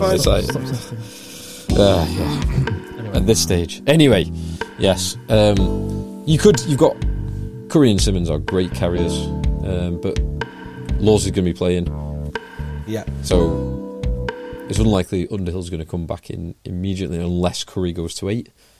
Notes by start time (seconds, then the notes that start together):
Already playing: G3 C4 D4 E4 B4
0.24 C2, kick
0.49 C3, cross-stick
1.69 E2 G3 B3 D4 E4, kick, crash
1.73 F#4
2.42 D2, kick
2.67 cross-stick
2.91 muted fretless electric bass stroke
3.15 E2, kick
4.12 E2
4.60 muted fretless electric bass stroke, cross-stick
4.84 F#2
5.33 G#1
5.56 G1 G3 B3 D4 E4 A4, kick
6.30 F#1
6.54 cross-stick
6.78 muted fretless electric bass stroke
7.02 G1, kick
7.99 G1, kick
8.48 muted fretless electric bass stroke, cross-stick
8.72 B1
8.94 D2 F#3 C4 D4 E4 A4
9.44 kick
10.16 D2, kick
10.41 cross-stick
10.65 muted fretless electric bass stroke
10.89 C2, kick
11.86 D2
12.34 muted fretless electric bass stroke, cross-stick
12.59 D2
13.07 C#2
13.29 C2 G3 C4 D4 E4 A#4, kick
13.40 B4
14.03 B1, kick
14.29 cross-stick
14.52 muted fretless electric bass stroke
14.76 C2, kick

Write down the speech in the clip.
fine. It's like, Stop testing. uh, yeah. Anyway, at this stage. Anyway, yes, um, you could. You've got Curry and Simmonds are great carriers, um, but Lawes is going to be playing, Yeah. so it's unlikely Underhill's going to come back in immediately unless Curry goes to eight,